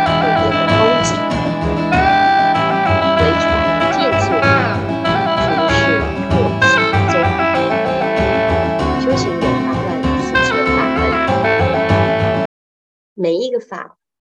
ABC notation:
X:1
M:4/4
L:1/8
Q:1/4=192
K:Amix
V:1 name="Tenor saxophone"
E G E E E4 | z4 G4 | E G E E E4 | (3E G E (3E G E C2 z2 |
(3E G E (3E G E C2 z2 | z2 =c A G E G E | =C A, C A,4- A,- | A, z6 z |
z2 =c A A E A E | =C A, C A,4- A, |]
V:2 name="Steel-string acoustic guitar"
[E,,B,,E,^G,DE] [E,G,DE] [E,G,DE] [E,G,DE] [E,,B,,E,G,DE] [E,G,DE] [E,G,DE] [E,G,DE] | [E,,B,,E,^G,DE] [E,G,DE] [E,G,DE] [E,G,DE] [E,,B,,E,G,DE] [E,G,DE] [E,G,DE] [E,G,DE] | [A,,E,G,CE] [G,CE] [E,G,CE] [G,CE] [E,,B,,E,^G,DE] [E,G,DE] [E,G,DE] [E,G,DE] | [A,,E,G,CE] [G,CE] [E,G,CE] [G,CE] [A,,E,G,CE] [G,CE] [E,G,CE] [G,CE] |
[A,,E,G,CE] [G,CE] [E,G,CE] [G,CE] [A,,E,G,CE] [G,CE] [E,G,CE] [G,CE] | [A,,E,G,CE] [G,CE] [E,G,CE] [G,CE] [A,,E,G,CE] [G,CE] [E,G,CE] [G,CE] | [A,,E,G,CE] [G,CE] [E,G,CE] [G,CE] [A,,E,G,CE] [G,CE] [E,G,CE] [G,CE] | [D,A,=CF] [A,CF] [D,A,CF] [A,CF] [D,A,CF] [A,CF] [D,A,CF] [A,CF] |
[D,A,=CF] [A,CF] [D,A,CF] [A,CF] [D,A,CF] [A,CF] [D,A,CF] [A,CF] | [A,,E,G,CE] [G,CE] [E,G,CE] [G,CE] [A,,E,G,CE] [G,CE] [E,G,CE] [G,CE] |]
V:3 name="Upright bass" clef=bass
E,,, z F,,, z ^G,,, z A,,, z | B,,, z C,, z D,, z E,, z | A,, z F,, z E,, z D,, z | A,,, z G,,, z F,,, z G,,, z |
A,,, z B,,, z C,, z D,, z | E,, z A,, z G,, z F,, z | E,, z D,, z C,, z E,, z | D,, z A,,, z B,,, z A,,, z |
D,, z B,,, z =C,, z D,, z | A,, z F,, z G,, z A,, z |]